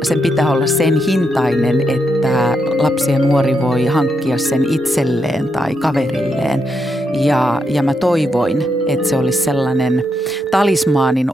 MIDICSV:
0, 0, Header, 1, 2, 480
1, 0, Start_track
1, 0, Tempo, 742574
1, 34, Time_signature, 4, 2, 24, 8
1, 4834, Tempo, 774194
1, 7105, End_track
2, 0, Start_track
2, 0, Title_t, "Marimba"
2, 0, Program_c, 0, 12
2, 43, Note_on_c, 0, 49, 88
2, 44, Note_on_c, 0, 67, 122
2, 101, Note_off_c, 0, 67, 0
2, 101, Note_on_c, 0, 67, 92
2, 151, Note_off_c, 0, 67, 0
2, 151, Note_on_c, 0, 67, 107
2, 159, Note_on_c, 0, 65, 78
2, 204, Note_off_c, 0, 67, 0
2, 204, Note_on_c, 0, 67, 96
2, 257, Note_off_c, 0, 67, 0
2, 257, Note_on_c, 0, 67, 102
2, 266, Note_on_c, 0, 63, 63
2, 304, Note_off_c, 0, 67, 0
2, 304, Note_on_c, 0, 67, 103
2, 346, Note_off_c, 0, 65, 0
2, 356, Note_off_c, 0, 67, 0
2, 356, Note_on_c, 0, 67, 101
2, 394, Note_on_c, 0, 53, 68
2, 405, Note_off_c, 0, 67, 0
2, 405, Note_on_c, 0, 67, 104
2, 452, Note_off_c, 0, 67, 0
2, 452, Note_on_c, 0, 67, 107
2, 458, Note_off_c, 0, 63, 0
2, 495, Note_off_c, 0, 67, 0
2, 497, Note_on_c, 0, 51, 60
2, 498, Note_on_c, 0, 68, 93
2, 556, Note_off_c, 0, 68, 0
2, 556, Note_on_c, 0, 68, 79
2, 582, Note_off_c, 0, 53, 0
2, 604, Note_off_c, 0, 68, 0
2, 604, Note_on_c, 0, 68, 80
2, 620, Note_on_c, 0, 63, 70
2, 621, Note_off_c, 0, 51, 0
2, 645, Note_off_c, 0, 68, 0
2, 645, Note_on_c, 0, 68, 73
2, 695, Note_off_c, 0, 68, 0
2, 695, Note_on_c, 0, 68, 84
2, 747, Note_off_c, 0, 68, 0
2, 747, Note_on_c, 0, 68, 78
2, 751, Note_on_c, 0, 61, 60
2, 796, Note_off_c, 0, 68, 0
2, 796, Note_on_c, 0, 68, 85
2, 814, Note_off_c, 0, 63, 0
2, 848, Note_off_c, 0, 68, 0
2, 848, Note_on_c, 0, 68, 77
2, 861, Note_on_c, 0, 63, 69
2, 868, Note_off_c, 0, 61, 0
2, 897, Note_off_c, 0, 68, 0
2, 897, Note_on_c, 0, 68, 82
2, 961, Note_off_c, 0, 68, 0
2, 964, Note_off_c, 0, 49, 0
2, 981, Note_on_c, 0, 49, 86
2, 982, Note_on_c, 0, 70, 110
2, 983, Note_off_c, 0, 63, 0
2, 1027, Note_off_c, 0, 70, 0
2, 1027, Note_on_c, 0, 70, 88
2, 1070, Note_off_c, 0, 70, 0
2, 1070, Note_on_c, 0, 70, 92
2, 1104, Note_on_c, 0, 67, 68
2, 1120, Note_off_c, 0, 70, 0
2, 1120, Note_on_c, 0, 70, 92
2, 1166, Note_off_c, 0, 70, 0
2, 1166, Note_on_c, 0, 70, 90
2, 1208, Note_off_c, 0, 70, 0
2, 1208, Note_on_c, 0, 63, 69
2, 1208, Note_on_c, 0, 70, 85
2, 1250, Note_off_c, 0, 70, 0
2, 1250, Note_on_c, 0, 70, 99
2, 1297, Note_off_c, 0, 67, 0
2, 1297, Note_off_c, 0, 70, 0
2, 1297, Note_on_c, 0, 70, 86
2, 1341, Note_on_c, 0, 55, 72
2, 1343, Note_off_c, 0, 70, 0
2, 1343, Note_on_c, 0, 70, 94
2, 1390, Note_off_c, 0, 70, 0
2, 1390, Note_on_c, 0, 70, 85
2, 1409, Note_off_c, 0, 63, 0
2, 1445, Note_off_c, 0, 70, 0
2, 1460, Note_on_c, 0, 53, 60
2, 1464, Note_on_c, 0, 72, 113
2, 1506, Note_off_c, 0, 72, 0
2, 1506, Note_on_c, 0, 72, 89
2, 1535, Note_off_c, 0, 55, 0
2, 1547, Note_off_c, 0, 72, 0
2, 1547, Note_on_c, 0, 72, 102
2, 1582, Note_on_c, 0, 63, 73
2, 1583, Note_off_c, 0, 53, 0
2, 1591, Note_off_c, 0, 72, 0
2, 1591, Note_on_c, 0, 72, 92
2, 1638, Note_off_c, 0, 72, 0
2, 1638, Note_on_c, 0, 72, 95
2, 1678, Note_off_c, 0, 72, 0
2, 1678, Note_on_c, 0, 72, 91
2, 1701, Note_on_c, 0, 61, 65
2, 1721, Note_off_c, 0, 72, 0
2, 1721, Note_on_c, 0, 72, 100
2, 1764, Note_off_c, 0, 72, 0
2, 1764, Note_on_c, 0, 72, 87
2, 1774, Note_off_c, 0, 63, 0
2, 1811, Note_off_c, 0, 72, 0
2, 1811, Note_on_c, 0, 72, 101
2, 1821, Note_off_c, 0, 61, 0
2, 1829, Note_on_c, 0, 63, 65
2, 1863, Note_off_c, 0, 72, 0
2, 1863, Note_on_c, 0, 72, 92
2, 1914, Note_off_c, 0, 49, 0
2, 1922, Note_off_c, 0, 72, 0
2, 1945, Note_off_c, 0, 63, 0
2, 1945, Note_on_c, 0, 73, 127
2, 1946, Note_on_c, 0, 49, 86
2, 1993, Note_off_c, 0, 73, 0
2, 1993, Note_on_c, 0, 73, 104
2, 2044, Note_off_c, 0, 73, 0
2, 2044, Note_on_c, 0, 73, 107
2, 2066, Note_on_c, 0, 65, 82
2, 2087, Note_off_c, 0, 73, 0
2, 2087, Note_on_c, 0, 73, 107
2, 2138, Note_off_c, 0, 73, 0
2, 2138, Note_on_c, 0, 73, 110
2, 2177, Note_on_c, 0, 63, 71
2, 2187, Note_off_c, 0, 73, 0
2, 2187, Note_on_c, 0, 73, 96
2, 2233, Note_off_c, 0, 73, 0
2, 2233, Note_on_c, 0, 73, 108
2, 2253, Note_off_c, 0, 65, 0
2, 2288, Note_off_c, 0, 73, 0
2, 2288, Note_on_c, 0, 73, 102
2, 2290, Note_on_c, 0, 53, 65
2, 2333, Note_off_c, 0, 73, 0
2, 2333, Note_on_c, 0, 73, 104
2, 2368, Note_off_c, 0, 63, 0
2, 2400, Note_off_c, 0, 73, 0
2, 2403, Note_on_c, 0, 70, 116
2, 2406, Note_on_c, 0, 51, 57
2, 2450, Note_off_c, 0, 70, 0
2, 2450, Note_on_c, 0, 70, 95
2, 2485, Note_off_c, 0, 53, 0
2, 2501, Note_off_c, 0, 70, 0
2, 2501, Note_on_c, 0, 70, 103
2, 2519, Note_on_c, 0, 63, 70
2, 2532, Note_off_c, 0, 51, 0
2, 2549, Note_off_c, 0, 70, 0
2, 2549, Note_on_c, 0, 70, 92
2, 2596, Note_off_c, 0, 70, 0
2, 2596, Note_on_c, 0, 70, 101
2, 2639, Note_on_c, 0, 61, 64
2, 2650, Note_off_c, 0, 70, 0
2, 2650, Note_on_c, 0, 70, 97
2, 2706, Note_off_c, 0, 70, 0
2, 2706, Note_on_c, 0, 70, 99
2, 2720, Note_off_c, 0, 63, 0
2, 2753, Note_off_c, 0, 70, 0
2, 2753, Note_on_c, 0, 70, 92
2, 2759, Note_on_c, 0, 63, 71
2, 2768, Note_off_c, 0, 61, 0
2, 2797, Note_off_c, 0, 70, 0
2, 2797, Note_on_c, 0, 70, 102
2, 2842, Note_off_c, 0, 70, 0
2, 2842, Note_on_c, 0, 70, 94
2, 2871, Note_off_c, 0, 70, 0
2, 2873, Note_off_c, 0, 49, 0
2, 2874, Note_on_c, 0, 61, 59
2, 2879, Note_on_c, 0, 68, 81
2, 2931, Note_off_c, 0, 68, 0
2, 2931, Note_on_c, 0, 68, 64
2, 2961, Note_off_c, 0, 63, 0
2, 2983, Note_off_c, 0, 68, 0
2, 2983, Note_on_c, 0, 68, 71
2, 3008, Note_on_c, 0, 65, 69
2, 3038, Note_off_c, 0, 68, 0
2, 3038, Note_on_c, 0, 68, 68
2, 3079, Note_off_c, 0, 61, 0
2, 3092, Note_off_c, 0, 68, 0
2, 3092, Note_on_c, 0, 68, 67
2, 3129, Note_on_c, 0, 63, 67
2, 3144, Note_off_c, 0, 68, 0
2, 3144, Note_on_c, 0, 68, 68
2, 3201, Note_off_c, 0, 68, 0
2, 3201, Note_on_c, 0, 68, 67
2, 3206, Note_off_c, 0, 65, 0
2, 3250, Note_on_c, 0, 53, 71
2, 3252, Note_off_c, 0, 68, 0
2, 3252, Note_on_c, 0, 68, 64
2, 3295, Note_off_c, 0, 68, 0
2, 3295, Note_on_c, 0, 68, 69
2, 3327, Note_off_c, 0, 63, 0
2, 3347, Note_off_c, 0, 68, 0
2, 3347, Note_on_c, 0, 68, 68
2, 3367, Note_on_c, 0, 51, 63
2, 3389, Note_off_c, 0, 68, 0
2, 3389, Note_on_c, 0, 68, 71
2, 3441, Note_off_c, 0, 68, 0
2, 3441, Note_on_c, 0, 68, 63
2, 3448, Note_off_c, 0, 53, 0
2, 3491, Note_off_c, 0, 68, 0
2, 3491, Note_on_c, 0, 68, 67
2, 3495, Note_off_c, 0, 51, 0
2, 3495, Note_on_c, 0, 63, 61
2, 3541, Note_off_c, 0, 68, 0
2, 3541, Note_on_c, 0, 68, 62
2, 3587, Note_off_c, 0, 68, 0
2, 3612, Note_on_c, 0, 61, 62
2, 3692, Note_off_c, 0, 63, 0
2, 3728, Note_on_c, 0, 63, 65
2, 3738, Note_off_c, 0, 61, 0
2, 3842, Note_on_c, 0, 72, 112
2, 3846, Note_on_c, 0, 48, 81
2, 3857, Note_off_c, 0, 63, 0
2, 3972, Note_on_c, 0, 67, 77
2, 3972, Note_on_c, 0, 74, 114
2, 3975, Note_off_c, 0, 72, 0
2, 4086, Note_on_c, 0, 76, 106
2, 4088, Note_on_c, 0, 64, 65
2, 4100, Note_off_c, 0, 74, 0
2, 4173, Note_off_c, 0, 67, 0
2, 4215, Note_on_c, 0, 55, 55
2, 4291, Note_off_c, 0, 64, 0
2, 4325, Note_on_c, 0, 54, 52
2, 4328, Note_off_c, 0, 76, 0
2, 4332, Note_on_c, 0, 74, 93
2, 4384, Note_off_c, 0, 74, 0
2, 4384, Note_on_c, 0, 74, 72
2, 4414, Note_off_c, 0, 55, 0
2, 4435, Note_off_c, 0, 74, 0
2, 4435, Note_on_c, 0, 74, 80
2, 4441, Note_on_c, 0, 64, 60
2, 4457, Note_off_c, 0, 54, 0
2, 4482, Note_off_c, 0, 74, 0
2, 4482, Note_on_c, 0, 74, 72
2, 4529, Note_off_c, 0, 74, 0
2, 4529, Note_on_c, 0, 74, 76
2, 4570, Note_on_c, 0, 62, 58
2, 4579, Note_off_c, 0, 74, 0
2, 4579, Note_on_c, 0, 74, 74
2, 4627, Note_off_c, 0, 74, 0
2, 4627, Note_on_c, 0, 74, 83
2, 4648, Note_off_c, 0, 64, 0
2, 4668, Note_off_c, 0, 74, 0
2, 4668, Note_on_c, 0, 74, 71
2, 4690, Note_on_c, 0, 64, 57
2, 4701, Note_off_c, 0, 62, 0
2, 4712, Note_off_c, 0, 74, 0
2, 4712, Note_on_c, 0, 74, 83
2, 4757, Note_off_c, 0, 74, 0
2, 4757, Note_on_c, 0, 74, 75
2, 4797, Note_off_c, 0, 48, 0
2, 4804, Note_off_c, 0, 74, 0
2, 4809, Note_on_c, 0, 60, 49
2, 4809, Note_on_c, 0, 72, 77
2, 4862, Note_off_c, 0, 72, 0
2, 4862, Note_on_c, 0, 72, 61
2, 4892, Note_off_c, 0, 64, 0
2, 4908, Note_off_c, 0, 72, 0
2, 4908, Note_on_c, 0, 72, 64
2, 4931, Note_on_c, 0, 67, 55
2, 4949, Note_off_c, 0, 72, 0
2, 4949, Note_on_c, 0, 72, 62
2, 4990, Note_off_c, 0, 72, 0
2, 4990, Note_on_c, 0, 72, 68
2, 5008, Note_off_c, 0, 60, 0
2, 5032, Note_off_c, 0, 72, 0
2, 5032, Note_on_c, 0, 72, 64
2, 5048, Note_on_c, 0, 64, 51
2, 5081, Note_off_c, 0, 72, 0
2, 5081, Note_on_c, 0, 72, 64
2, 5126, Note_off_c, 0, 72, 0
2, 5126, Note_on_c, 0, 72, 61
2, 5127, Note_off_c, 0, 67, 0
2, 5159, Note_on_c, 0, 55, 56
2, 5169, Note_off_c, 0, 72, 0
2, 5169, Note_on_c, 0, 72, 70
2, 5216, Note_off_c, 0, 72, 0
2, 5216, Note_on_c, 0, 72, 60
2, 5245, Note_off_c, 0, 64, 0
2, 5270, Note_off_c, 0, 72, 0
2, 5283, Note_on_c, 0, 54, 49
2, 5285, Note_on_c, 0, 71, 81
2, 5334, Note_off_c, 0, 71, 0
2, 5334, Note_on_c, 0, 71, 62
2, 5360, Note_off_c, 0, 55, 0
2, 5378, Note_off_c, 0, 71, 0
2, 5378, Note_on_c, 0, 71, 67
2, 5409, Note_on_c, 0, 64, 59
2, 5411, Note_off_c, 0, 54, 0
2, 5417, Note_off_c, 0, 71, 0
2, 5417, Note_on_c, 0, 71, 68
2, 5467, Note_off_c, 0, 71, 0
2, 5467, Note_on_c, 0, 71, 72
2, 5518, Note_off_c, 0, 71, 0
2, 5518, Note_on_c, 0, 71, 67
2, 5530, Note_on_c, 0, 62, 50
2, 5563, Note_off_c, 0, 71, 0
2, 5563, Note_on_c, 0, 71, 66
2, 5605, Note_off_c, 0, 71, 0
2, 5605, Note_on_c, 0, 71, 63
2, 5607, Note_off_c, 0, 64, 0
2, 5653, Note_off_c, 0, 71, 0
2, 5653, Note_on_c, 0, 71, 66
2, 5656, Note_off_c, 0, 62, 0
2, 5657, Note_on_c, 0, 64, 52
2, 5698, Note_off_c, 0, 71, 0
2, 5698, Note_on_c, 0, 71, 67
2, 5740, Note_on_c, 0, 53, 64
2, 5755, Note_off_c, 0, 71, 0
2, 5755, Note_on_c, 0, 55, 52
2, 5767, Note_on_c, 0, 63, 52
2, 5776, Note_on_c, 0, 69, 78
2, 5781, Note_off_c, 0, 64, 0
2, 5817, Note_off_c, 0, 69, 0
2, 5817, Note_on_c, 0, 69, 64
2, 5855, Note_off_c, 0, 69, 0
2, 5855, Note_on_c, 0, 69, 67
2, 5901, Note_off_c, 0, 69, 0
2, 5901, Note_on_c, 0, 69, 63
2, 5942, Note_off_c, 0, 69, 0
2, 5942, Note_on_c, 0, 69, 70
2, 5979, Note_off_c, 0, 69, 0
2, 5979, Note_on_c, 0, 69, 61
2, 6019, Note_off_c, 0, 69, 0
2, 6019, Note_on_c, 0, 69, 69
2, 6066, Note_off_c, 0, 69, 0
2, 6066, Note_on_c, 0, 69, 62
2, 6110, Note_off_c, 0, 69, 0
2, 6110, Note_on_c, 0, 69, 67
2, 6154, Note_off_c, 0, 69, 0
2, 6154, Note_on_c, 0, 69, 60
2, 6199, Note_off_c, 0, 69, 0
2, 6199, Note_on_c, 0, 69, 67
2, 6247, Note_off_c, 0, 69, 0
2, 6247, Note_on_c, 0, 69, 59
2, 6292, Note_off_c, 0, 69, 0
2, 6292, Note_on_c, 0, 69, 70
2, 6337, Note_off_c, 0, 69, 0
2, 6337, Note_on_c, 0, 69, 65
2, 6377, Note_off_c, 0, 69, 0
2, 6377, Note_on_c, 0, 69, 65
2, 6425, Note_off_c, 0, 69, 0
2, 6425, Note_on_c, 0, 69, 63
2, 6472, Note_off_c, 0, 69, 0
2, 6472, Note_on_c, 0, 69, 67
2, 6518, Note_off_c, 0, 69, 0
2, 6518, Note_on_c, 0, 69, 60
2, 6557, Note_off_c, 0, 69, 0
2, 6557, Note_on_c, 0, 69, 64
2, 6601, Note_off_c, 0, 69, 0
2, 6601, Note_on_c, 0, 69, 64
2, 6647, Note_off_c, 0, 69, 0
2, 6647, Note_on_c, 0, 69, 64
2, 6689, Note_off_c, 0, 69, 0
2, 6689, Note_on_c, 0, 69, 65
2, 6732, Note_off_c, 0, 69, 0
2, 6732, Note_on_c, 0, 69, 66
2, 6778, Note_off_c, 0, 69, 0
2, 6778, Note_on_c, 0, 69, 61
2, 6822, Note_off_c, 0, 69, 0
2, 6822, Note_on_c, 0, 69, 63
2, 6865, Note_off_c, 0, 69, 0
2, 6865, Note_on_c, 0, 69, 61
2, 6912, Note_off_c, 0, 69, 0
2, 6912, Note_on_c, 0, 69, 69
2, 6957, Note_off_c, 0, 69, 0
2, 6957, Note_on_c, 0, 69, 59
2, 6998, Note_off_c, 0, 69, 0
2, 6998, Note_on_c, 0, 69, 67
2, 7045, Note_off_c, 0, 69, 0
2, 7045, Note_on_c, 0, 69, 62
2, 7105, Note_off_c, 0, 53, 0
2, 7105, Note_off_c, 0, 55, 0
2, 7105, Note_off_c, 0, 63, 0
2, 7105, Note_off_c, 0, 69, 0
2, 7105, End_track
0, 0, End_of_file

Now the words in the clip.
sen pitää olla sen hintainen, että lapsi ja nuori voi hankkia sen itselleen tai kaverilleen. Ja, ja mä toivoin, että se olisi sellainen talismaanin